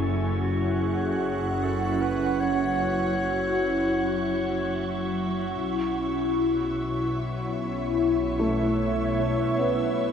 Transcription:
Already playing: double bass section F#1, ambient pad F#3 C#4 E4 F#4 F#5, synth texture C#6
0.02 clarinet A4
0.42 clarinet F#4
0.82 clarinet G#4
1.63 clarinet A4
2.02 clarinet B4
2.40 clarinet C#5
5.59 double bass section B1, ambient pad B2
5.95 ambient pad B3
6.32 ambient pad C#5
6.41 ambient pad E5
8.39 felt piano A3
9.59 felt piano B3

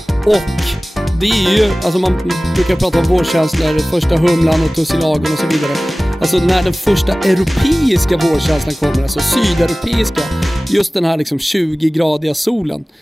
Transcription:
0.08 fingered electric bass G1, electric grand piano G3 D4 F4 A#4, kick, closed hi-hat, tambourine
0.22 muted clean electric guitar stroke, closed hi-hat
0.33 clean electric guitar F4 G4 A#4, open hi-hat, tambourine, low conga
0.47 fingered electric bass C2, tambourine, high conga
0.58 kick, snare, closed hi-hat, tambourine
0.72 fingered electric bass G1, closed hi-hat
0.83 muted fingered electric bass stroke, open hi-hat, tambourine
0.96 fingered electric bass G1, electric grand piano G3 D4 F4 D5, closed hi-hat, tambourine, high conga
1.07 kick, closed hi-hat, tambourine
1.20 muted clean electric guitar stroke, closed hi-hat, high conga
1.31 fingered electric bass G1, clean electric guitar F4 G4 A#4, open hi-hat, tambourine
1.45 electric grand piano G3 D4 F4 C5, tambourine
1.57 kick, snare, closed hi-hat, tambourine
1.69 fingered electric bass A#1, clean electric guitar F4 G4 C5, closed hi-hat
1.82 open hi-hat, tambourine
1.95 tambourine
2.05 fingered electric bass C2, electric grand piano G3 C4 E4 A#4, kick, closed hi-hat
2.18 muted clean electric guitar stroke, closed hi-hat
2.30 clean electric guitar E4 A#4 C5, open hi-hat, tambourine, low conga
2.44 fingered electric bass E2, tambourine, high conga
2.55 kick, snare, closed hi-hat, tambourine
2.68 fingered electric bass C2, closed hi-hat
2.80 open hi-hat, tambourine
2.93 fingered electric bass C2, electric grand piano G3 C4 E4 A#4, closed hi-hat, tambourine, high conga
3.04 kick, closed hi-hat, tambourine
3.17 electric grand piano G3 C4 E4 A#4, muted clean electric guitar stroke, closed hi-hat, high conga
3.28 clean electric guitar E4 A#4 C5, open hi-hat, tambourine
3.43 tambourine
3.53 kick, snare, closed hi-hat, tambourine
3.66 clean electric guitar E4 A#4 C5, closed hi-hat
3.78 fingered electric bass C2, open hi-hat, tambourine
3.92 tambourine
4.02 fingered electric bass C2, electric grand piano G3 C4 E4 A#4, kick, closed hi-hat, tambourine
4.15 muted clean electric guitar stroke, closed hi-hat
4.27 clean electric guitar E4 A#4 C5, open hi-hat, tambourine, low conga
4.40 fingered electric bass E2, tambourine, high conga
4.52 kick, snare, closed hi-hat, tambourine
4.65 fingered electric bass C2, closed hi-hat
4.76 muted fingered electric bass stroke, open hi-hat, tambourine
4.89 fingered electric bass C2, electric grand piano G3 C4 E4 D5, closed hi-hat, tambourine, high conga
5.01 closed hi-hat, tambourine
5.14 fingered electric bass E2, muted clean electric guitar stroke, closed hi-hat, high conga
5.25 clean electric guitar E4 A#4 C5, open hi-hat, tambourine
5.38 electric grand piano G3 C4 E4 A#4, closed hi-hat, tambourine
5.50 snare, closed hi-hat, tambourine
5.63 clean electric guitar E4 A#4 C5, snare, closed hi-hat
5.74 electric grand piano G3 C4 E4 A#4, snare, open hi-hat, tambourine
5.89 snare, closed hi-hat, tambourine
5.99 fingered electric bass G1, electric grand piano G3 D4 F4 A#4, kick, closed hi-hat, tambourine
6.12 muted clean electric guitar stroke, closed hi-hat
6.23 clean electric guitar F4 G4 C5, open hi-hat, tambourine, low conga
6.37 fingered electric bass C2, tambourine, high conga
6.49 kick, snare, closed hi-hat, tambourine
6.62 fingered electric bass G1, closed hi-hat
6.74 open hi-hat, tambourine
6.86 fingered electric bass G1, electric grand piano G3 D4 F4 A#4, closed hi-hat, tambourine, high conga
6.98 kick, closed hi-hat, tambourine
7.10 electric grand piano G3 D4 F4 A#4, muted clean electric guitar stroke, closed hi-hat, high conga
7.21 clean electric guitar F4 G4 A#4, open hi-hat, tambourine
7.36 tambourine
7.47 kick, snare, closed hi-hat
7.59 clean electric guitar F4 G4 A#4, closed hi-hat
7.71 fingered electric bass G1, open hi-hat, tambourine
7.85 tambourine
7.96 fingered electric bass G1, electric grand piano G3 D4 F4 A#4, kick, closed hi-hat, tambourine
8.08 muted clean electric guitar stroke, closed hi-hat
8.20 clean electric guitar F4 G4 A#4, open hi-hat, tambourine, low conga
8.34 fingered electric bass C2, tambourine, high conga
8.45 kick, snare, closed hi-hat, tambourine
8.59 fingered electric bass G1, closed hi-hat
8.70 muted fingered electric bass stroke, open hi-hat, tambourine
8.83 fingered electric bass G1, electric grand piano G3 D4 F4 D5, closed hi-hat, tambourine, high conga
8.94 kick, closed hi-hat, tambourine
9.07 muted clean electric guitar stroke, closed hi-hat, high conga
9.18 fingered electric bass G1, clean electric guitar F4 G4 A#4, open hi-hat, tambourine
9.32 electric grand piano G3 D4 F4 C5, tambourine
9.43 clean electric guitar G5, kick, snare, closed hi-hat
9.56 fingered electric bass A#1, clean electric guitar F4 G4 C5, closed hi-hat
9.68 clean electric guitar E5, open hi-hat, tambourine
9.82 tambourine
9.92 fingered electric bass C2, electric grand piano G3 C4 E4 A#4, kick, closed hi-hat, tambourine
10.05 muted clean electric guitar stroke, closed hi-hat
10.16 clean electric guitar E4 A#4 C5, open hi-hat, tambourine, low conga
10.31 fingered electric bass E2, tambourine, high conga
10.42 kick, snare, closed hi-hat, tambourine
10.55 fingered electric bass C2, closed hi-hat
10.67 open hi-hat, tambourine

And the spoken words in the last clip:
Och det är ju, alltså man brukar prata om vårkänslor, första humlan och tussilagen och så vidare. Alltså när den första europeiska vårkänslan kommer, alltså sydeuropeiska, just den här liksom 20-gradiga solen.